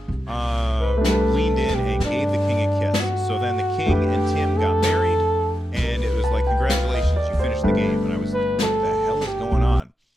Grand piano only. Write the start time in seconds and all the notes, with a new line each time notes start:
Already playing: B3 G#4
0.97 A3 D4
1.04 G3
1.09 B4
3.86 D3 A3 G4
3.91 B4
6.24 A5
6.47 G5
6.70 F5
6.94 D#5
7.16 D5
7.39 C5
7.63 G3 A3 D4 B4